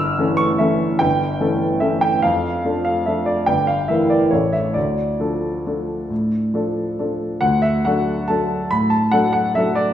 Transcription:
0.00 0.16 G1 medium
0.00 0.38 E6 medium
0.19 0.56 E3 soft
0.19 0.56 C#4 soft
0.19 0.57 A4 soft
0.37 0.59 C#6 medium
0.58 0.96 E3 soft
0.58 0.96 C#4 soft
0.58 0.96 A4 soft
0.58 0.99 E5 medium
0.99 1.40 G1 soft
0.99 1.82 G5 medium
1.40 1.79 E3 soft
1.40 1.79 C#4 soft
1.40 1.79 A4 soft
1.80 2.19 E3 soft
1.80 2.19 C#4 soft
1.80 2.20 A4 soft
1.80 2.02 E5 medium
2.01 2.23 G5 medium
2.22 2.63 F2 soft
2.22 2.83 F5 medium
2.65 3.03 F3 soft
2.65 3.03 D4 soft
2.65 3.03 A4 soft
2.85 3.06 F5 medium
3.06 3.44 F3 soft
3.06 3.44 D4 soft
3.06 3.44 A4 soft
3.06 3.27 E5 soft
3.26 3.47 D5 medium
3.46 3.88 G1 soft
3.46 3.67 G5 medium
3.67 3.88 F5 medium
3.88 4.28 E3 soft
3.88 4.28 E4 soft
3.88 4.28 A#4 soft
3.88 4.10 E5 medium
4.10 4.32 D5 medium
4.31 4.74 A1 soft
4.31 4.71 E3 soft
4.31 4.72 E4 soft
4.31 4.72 A4 soft
4.31 4.53 C#5 soft
4.53 4.75 E5 soft
4.74 5.19 D2 soft
4.74 6.97 D5 soft
5.20 5.62 F3 soft
5.20 5.63 D4 soft
5.20 5.63 A4 soft
5.66 6.06 F3 soft
5.66 6.07 D4 soft
5.66 6.07 A4 soft
6.10 6.52 A2 soft
6.54 6.94 F3 soft
6.54 6.95 D4 soft
6.54 6.95 A4 soft
6.99 7.39 F3 soft
6.99 7.39 D4 soft
6.99 7.39 A4 soft
7.41 7.83 D2 soft
7.41 7.63 F#5 medium
7.62 7.84 E5 medium
7.85 8.25 F#3 soft
7.85 8.26 D4 soft
7.85 8.26 A4 soft
7.85 8.29 F#5 medium
8.28 8.68 F#3 soft
8.28 8.68 D4 soft
8.28 8.68 A4 soft
8.28 8.71 A5 medium
8.71 9.12 A2 soft
8.71 8.91 B5 medium
8.90 9.12 A5 medium
9.11 9.53 F#3 soft
9.11 9.52 D4 soft
9.11 9.53 A4 soft
9.11 9.31 F#5 medium
9.33 9.56 F#5 medium
9.55 9.93 F#3 soft
9.55 9.93 D4 soft
9.55 9.93 A4 soft
9.55 9.78 E5 medium
9.75 9.93 D5 medium

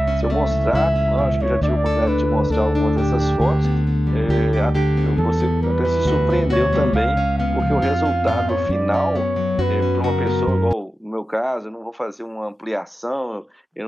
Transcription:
0.00 0.70 C#2 medium
0.00 0.51 C#3 medium
0.00 0.22 E5 medium
0.08 0.94 C#4 soft
0.23 0.33 D5 medium
0.30 1.58 A3 soft
0.30 1.43 E5 medium
0.50 1.57 E3 soft
0.73 1.58 C#2 medium
0.73 1.63 E4 medium
0.95 1.57 C#4 soft
1.18 1.40 B2 soft
1.40 1.62 C#3 medium
1.40 1.62 C#5 medium
1.61 2.47 D2 medium
1.61 3.35 D3 medium
1.61 1.71 D5 medium
1.69 1.78 E5 medium
1.77 2.09 D5 medium
1.86 3.35 A4 medium
2.07 2.51 D4 soft
2.07 2.52 B4 medium
2.50 3.35 D2 medium
2.50 2.74 D4 soft
2.50 2.98 A4 medium
2.75 2.97 D4 soft
2.97 3.35 A2 medium
2.97 3.19 D4 soft
2.97 3.85 G4 medium
3.20 3.36 D4 soft
3.39 4.24 D2 medium
3.39 4.73 D3 medium
3.64 3.87 B3 soft
3.87 4.97 B3 medium
4.07 5.61 G3 medium
4.28 5.13 D2 medium
4.28 4.52 G4 medium
4.53 4.74 G4 medium
4.75 5.18 D3 soft
4.75 5.13 G4 medium
4.97 5.39 B3 soft
5.17 6.02 E2 medium
5.17 6.95 E2 medium
5.17 5.59 A4 medium
5.40 6.28 B3 medium
5.63 6.72 G3 soft
5.63 6.47 B4 medium
5.85 6.89 E3 medium
6.05 6.90 D2 medium
6.05 6.49 F#4 soft
6.30 7.17 B3 soft
6.50 6.89 B2 soft
6.50 6.89 F#4 medium
6.50 6.92 C#5 medium
6.73 6.95 G3 soft
6.93 7.78 C#2 medium
6.93 7.60 C#3 medium
6.93 7.36 F5 medium
7.17 8.05 C#4 soft
7.39 8.48 B3 soft
7.39 8.51 F5 medium
7.60 8.66 F3 soft
7.82 8.67 F2 medium
7.82 8.26 F4 medium
8.05 8.93 C#4 soft
8.26 8.65 G#2 soft
8.26 8.66 F4 medium
8.49 8.66 B3 soft
8.49 8.74 C#5 medium
8.69 9.55 F#2 medium
8.69 10.43 F#2 medium
8.69 9.18 D5 medium
8.94 9.82 C#4 medium
9.15 10.26 B3 soft
9.15 9.63 C#5 medium
9.36 10.43 F#3 soft
9.58 10.44 F#2 medium
9.58 10.03 F#4 medium
9.58 10.05 B4 medium
9.82 10.71 C#4 soft
10.04 10.43 C#3 medium
10.04 10.43 F#4 medium
10.04 10.73 A#4 medium
10.27 10.44 B3 soft
10.47 10.73 F#2 medium

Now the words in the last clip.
Se eu mostrar, eu acho que já tive a oportunidade de te mostrar algumas dessas fotos, é, você até se surpreendeu também, porque o resultado final, é, para uma pessoa, igual no meu caso, eu não vou fazer uma ampliação, eu